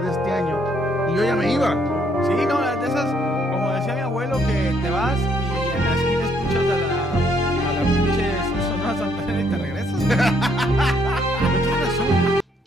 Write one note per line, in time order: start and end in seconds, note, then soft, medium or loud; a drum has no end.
0.00 0.73 C4 soft
0.00 0.97 C5 soft
0.05 1.42 F2 soft
0.05 0.29 F3 soft
0.05 0.50 A#4 medium
0.05 1.40 C5 soft
0.05 0.76 G#5 soft
0.29 1.45 C3 soft
0.29 0.40 G#3 soft
0.51 0.77 G3 soft
0.51 1.65 G#3 soft
0.51 0.73 G#4 medium
0.74 0.97 G#3 medium
0.74 1.19 C4 soft
0.74 1.20 G4 medium
0.74 1.42 G5 soft
0.98 1.08 G3 soft
0.98 1.45 C5 soft
1.19 1.43 D#3 soft
1.19 1.45 C4 soft
1.19 1.42 F4 medium
1.42 2.15 F2 soft
1.42 1.68 F3 medium
1.42 1.88 D4 medium
1.42 2.12 D5 soft
1.42 2.12 F5 soft
1.66 1.89 G3 soft
1.66 2.15 G#3 soft
1.89 2.13 G#3 soft
1.89 2.61 D4 soft
1.89 1.99 D#4 medium
1.89 2.16 G#4 soft
2.13 2.89 G2 soft
2.13 2.37 G3 medium
2.13 2.37 F4 medium
2.13 2.88 D5 soft
2.13 2.87 F5 soft
2.37 2.48 D#3 soft
2.37 2.89 B3 soft
2.37 2.53 G4 medium
2.51 2.64 D#4 medium
2.62 2.85 D3 soft
2.62 2.89 D4 soft
2.62 2.88 D4 soft
2.62 3.83 G4 soft
2.85 3.11 C3 medium
2.85 4.32 C3 soft
2.85 4.10 C4 medium
2.85 4.10 D#5 soft
2.85 4.09 G5 soft
3.11 3.38 D#3 soft
3.11 5.78 G3 soft
3.36 3.60 F3 soft
3.36 4.56 C4 soft
3.60 3.87 G#3 medium
3.60 4.08 D#4 soft
3.85 4.11 G3 soft
3.85 4.80 G4 soft
4.09 4.34 A#3 soft
4.09 5.51 D#4 soft
4.33 4.95 C2 soft
4.33 4.95 C2 medium
4.33 5.77 C3 soft
4.33 5.02 C3 soft
4.33 4.79 D#4 medium
4.33 4.78 D#5 medium
4.33 4.57 G5 soft
4.33 triangle soft
4.57 5.98 C4 soft
4.57 4.82 G5 soft
4.81 5.06 F4 medium
4.81 5.27 G4 soft
4.81 5.06 F5 soft
4.81 5.04 G5 soft
5.05 5.65 C2 medium
5.05 5.65 C2 soft
5.05 5.53 G4 medium
5.05 6.44 C5 soft
5.05 5.29 G5 soft
5.05 5.52 G5 medium
5.28 5.77 G4 soft
5.28 5.51 G5 soft
5.52 5.77 D#4 soft
5.52 5.76 C5 medium
5.52 5.75 G5 soft
5.52 5.76 C6 medium
5.75 6.34 F1 medium
5.75 7.12 F2 soft
5.75 6.35 F2 soft
5.75 6.21 A#4 medium
5.75 5.97 G#5 soft
5.75 6.22 A#5 medium
5.99 7.15 C4 soft
5.99 6.20 G#5 soft
6.21 6.30 G#4 medium
6.21 6.67 G#4 soft
6.21 6.43 G#5 soft
6.21 6.45 G#5 medium
6.44 7.03 F1 medium
6.44 7.03 F2 medium
6.44 6.90 G4 medium
6.44 7.15 C5 soft
6.44 6.91 G5 medium
6.44 6.66 G#5 soft
6.67 7.58 G#4 soft
6.67 6.89 G#5 soft
6.90 6.99 F4 medium
6.90 8.57 F4 soft
6.90 7.12 F5 medium
6.90 7.12 G#5 soft
7.13 7.72 F1 medium
7.13 8.57 F2 medium
7.13 7.72 F2 medium
7.13 7.59 F4 medium
7.13 7.59 F5 medium
7.13 7.35 G#5 medium
7.36 8.30 D4 soft
7.36 7.59 G#5 soft
7.59 7.83 G4 medium
7.59 8.06 G#4 soft
7.59 7.83 G5 medium
7.59 7.81 G#5 soft
7.82 8.44 F1 medium
7.82 8.44 F2 medium
7.82 8.07 G#4 medium
7.82 10.02 D5 soft
7.82 8.05 G#5 soft
7.82 8.06 G#5 medium
8.07 8.31 G4 medium
8.07 8.57 G#4 soft
8.07 8.30 G5 medium
8.07 8.29 G#5 soft
8.30 9.75 D4 soft
8.30 8.55 F4 medium
8.30 8.55 F5 medium
8.30 8.54 G#5 soft
8.53 9.16 G1 medium
8.53 9.16 G2 medium
8.53 10.02 G2 soft
8.53 9.26 D4 medium
8.53 9.27 D5 medium
8.53 8.77 G5 soft
8.79 10.02 B3 soft
8.79 9.02 G5 soft
9.03 9.51 G4 soft
9.03 9.26 G5 soft
9.28 9.89 G1 soft
9.28 9.50 G2 medium
9.28 10.02 B4 soft
9.28 9.50 G5 soft
9.52 9.76 F2 soft
9.52 10.46 G4 soft
9.52 9.74 G5 soft
9.75 10.00 G2 soft
9.75 10.02 D4 soft
9.75 9.99 G5 soft
10.00 10.60 C2 soft
10.00 10.67 C3 medium
10.00 11.43 C3 soft
10.00 10.60 C3 soft
10.00 10.44 D#4 medium
10.00 10.44 D#5 soft
10.00 10.23 G5 soft
10.00 triangle soft
10.24 11.17 C4 soft
10.24 10.46 G5 soft
10.47 10.71 F4 medium
10.47 10.93 G4 soft
10.47 10.55 F5 soft
10.47 10.70 G5 soft
10.70 11.30 C2 medium
10.70 11.30 C3 medium
10.70 11.18 G4 medium
10.70 12.40 C5 soft
10.70 11.16 G5 medium
10.70 10.92 G5 soft
10.94 11.43 G4 soft
10.94 11.16 G5 soft
11.17 12.40 C4 soft
11.17 11.40 C5 medium
11.17 11.40 G5 soft
11.17 11.40 C6 medium
11.40 11.99 F1 medium
11.40 12.40 F2 medium
11.40 11.99 F2 medium
11.40 11.87 A#4 medium
11.40 11.63 G#5 soft
11.40 11.86 A#5 medium
11.64 12.40 G#3 soft
11.64 11.86 G#5 soft
11.86 12.32 F4 soft
11.86 12.10 G#4 medium
11.86 12.10 G#5 medium
11.86 12.09 G#5 medium
12.10 12.40 F1 medium
12.10 12.40 F2 medium
12.10 12.40 G4 medium
12.10 12.40 G#4 medium
12.10 12.40 G5 medium
12.10 12.31 G#5 medium
12.32 12.40 F4 soft
12.32 12.40 G#5 medium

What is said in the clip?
de este año. Y yo ya me iba, ¿no? Sí, no, de esas, como decía mi abuelo, que te vas y en la esquina escuchas a la, a la pinche Sonora Santanera y te regresas, güey. Pero tienes razón.